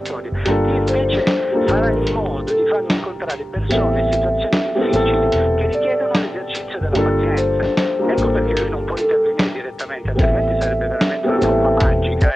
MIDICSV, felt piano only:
0, 0, Header, 1, 2, 480
1, 0, Start_track
1, 0, Tempo, 810811
1, 270, Time_signature, 4, 2, 24, 8
1, 7302, End_track
2, 0, Start_track
2, 0, Title_t, "Felt piano"
2, 0, Program_c, 0, 0
2, 0, Control_c, 0, 64, 127
2, 0, Note_on_c, 0, 55, 89
2, 0, Note_on_c, 0, 59, 78
2, 0, Note_on_c, 0, 60, 90
2, 0, Note_on_c, 0, 64, 81
2, 0, Note_on_c, 0, 69, 90
2, 267, Note_off_c, 0, 55, 0
2, 267, Note_on_c, 0, 55, 88
2, 275, Note_on_c, 0, 58, 73
2, 279, Control_c, 0, 64, 0
2, 281, Note_off_c, 0, 69, 0
2, 282, Note_off_c, 0, 59, 0
2, 282, Note_on_c, 0, 62, 81
2, 283, Note_off_c, 0, 64, 0
2, 284, Note_off_c, 0, 60, 0
2, 289, Note_on_c, 0, 65, 77
2, 300, Note_on_c, 0, 69, 90
2, 375, Control_c, 0, 64, 127
2, 847, Note_off_c, 0, 55, 0
2, 851, Note_off_c, 0, 58, 0
2, 855, Note_off_c, 0, 62, 0
2, 858, Note_off_c, 0, 65, 0
2, 864, Note_off_c, 0, 69, 0
2, 896, Note_on_c, 0, 55, 68
2, 904, Note_on_c, 0, 58, 72
2, 910, Note_on_c, 0, 62, 71
2, 920, Note_on_c, 0, 65, 65
2, 925, Note_on_c, 0, 69, 81
2, 966, Note_off_c, 0, 55, 0
2, 972, Note_off_c, 0, 58, 0
2, 974, Note_on_c, 0, 55, 72
2, 981, Note_off_c, 0, 62, 0
2, 981, Note_on_c, 0, 58, 72
2, 987, Note_off_c, 0, 65, 0
2, 990, Note_on_c, 0, 62, 65
2, 995, Note_off_c, 0, 69, 0
2, 996, Note_on_c, 0, 65, 71
2, 1005, Note_on_c, 0, 69, 80
2, 1893, Note_off_c, 0, 55, 0
2, 1896, Note_off_c, 0, 58, 0
2, 1900, Note_off_c, 0, 62, 0
2, 1904, Note_off_c, 0, 65, 0
2, 1908, Note_off_c, 0, 69, 0
2, 2185, Note_on_c, 0, 55, 70
2, 2190, Note_on_c, 0, 59, 63
2, 2198, Control_c, 0, 64, 0
2, 2198, Note_on_c, 0, 60, 64
2, 2206, Note_on_c, 0, 64, 65
2, 2216, Note_on_c, 0, 69, 76
2, 2306, Control_c, 0, 64, 127
2, 2766, Note_off_c, 0, 55, 0
2, 2769, Note_off_c, 0, 59, 0
2, 2773, Note_off_c, 0, 60, 0
2, 2777, Note_off_c, 0, 64, 0
2, 2781, Note_off_c, 0, 69, 0
2, 2813, Note_on_c, 0, 55, 91
2, 2820, Note_on_c, 0, 59, 81
2, 2830, Note_on_c, 0, 60, 82
2, 2840, Note_on_c, 0, 64, 83
2, 2846, Note_on_c, 0, 69, 91
2, 2893, Note_off_c, 0, 55, 0
2, 2902, Note_off_c, 0, 59, 0
2, 2902, Note_on_c, 0, 55, 101
2, 2908, Note_off_c, 0, 60, 0
2, 2911, Note_on_c, 0, 59, 82
2, 2912, Note_off_c, 0, 64, 0
2, 2916, Note_off_c, 0, 69, 0
2, 2917, Note_on_c, 0, 60, 88
2, 2925, Note_on_c, 0, 64, 85
2, 2932, Note_on_c, 0, 69, 109
2, 3817, Note_off_c, 0, 55, 0
2, 3821, Note_off_c, 0, 59, 0
2, 3824, Note_off_c, 0, 60, 0
2, 3828, Note_off_c, 0, 64, 0
2, 3832, Note_off_c, 0, 69, 0
2, 4102, Note_on_c, 0, 55, 91
2, 4110, Note_on_c, 0, 58, 72
2, 4118, Control_c, 0, 64, 0
2, 4119, Note_on_c, 0, 62, 83
2, 4127, Note_on_c, 0, 65, 75
2, 4135, Note_on_c, 0, 69, 98
2, 4238, Control_c, 0, 64, 127
2, 4685, Note_off_c, 0, 55, 0
2, 4689, Note_off_c, 0, 58, 0
2, 4693, Note_off_c, 0, 62, 0
2, 4697, Note_off_c, 0, 65, 0
2, 4701, Note_off_c, 0, 69, 0
2, 4731, Note_on_c, 0, 55, 81
2, 4740, Note_on_c, 0, 58, 69
2, 4748, Note_on_c, 0, 62, 65
2, 4757, Note_on_c, 0, 65, 71
2, 4763, Note_on_c, 0, 70, 89
2, 4798, Note_off_c, 0, 55, 0
2, 4805, Note_off_c, 0, 58, 0
2, 4806, Note_on_c, 0, 55, 76
2, 4812, Note_off_c, 0, 62, 0
2, 4814, Note_on_c, 0, 58, 67
2, 4821, Note_on_c, 0, 62, 65
2, 4823, Note_off_c, 0, 65, 0
2, 4831, Note_on_c, 0, 65, 66
2, 4834, Note_off_c, 0, 70, 0
2, 4837, Note_on_c, 0, 67, 72
2, 4878, Note_on_c, 0, 69, 78
2, 4882, Note_off_c, 0, 67, 0
2, 5729, Note_off_c, 0, 55, 0
2, 5733, Note_off_c, 0, 58, 0
2, 5736, Note_off_c, 0, 62, 0
2, 5741, Note_off_c, 0, 65, 0
2, 5764, Note_off_c, 0, 69, 0
2, 6008, Note_on_c, 0, 55, 69
2, 6013, Note_on_c, 0, 59, 62
2, 6021, Note_on_c, 0, 60, 59
2, 6030, Note_on_c, 0, 64, 63
2, 6037, Note_on_c, 0, 69, 70
2, 6038, Control_c, 0, 64, 0
2, 6144, Control_c, 0, 64, 127
2, 6598, Note_off_c, 0, 55, 0
2, 6600, Note_off_c, 0, 59, 0
2, 6604, Note_off_c, 0, 60, 0
2, 6609, Note_off_c, 0, 64, 0
2, 6612, Note_off_c, 0, 69, 0
2, 6651, Note_on_c, 0, 55, 84
2, 6658, Note_on_c, 0, 59, 83
2, 6668, Note_on_c, 0, 60, 79
2, 6676, Note_on_c, 0, 64, 82
2, 6683, Note_on_c, 0, 69, 98
2, 6728, Note_off_c, 0, 55, 0
2, 6736, Note_off_c, 0, 59, 0
2, 6737, Note_on_c, 0, 55, 93
2, 6743, Note_off_c, 0, 60, 0
2, 6745, Note_on_c, 0, 59, 81
2, 6751, Note_off_c, 0, 64, 0
2, 6752, Note_on_c, 0, 60, 85
2, 6754, Note_off_c, 0, 69, 0
2, 6760, Note_on_c, 0, 64, 79
2, 6767, Note_on_c, 0, 69, 95
2, 7302, Note_off_c, 0, 55, 0
2, 7302, Note_off_c, 0, 59, 0
2, 7302, Note_off_c, 0, 60, 0
2, 7302, Note_off_c, 0, 64, 0
2, 7302, Note_off_c, 0, 69, 0
2, 7302, End_track
0, 0, End_of_file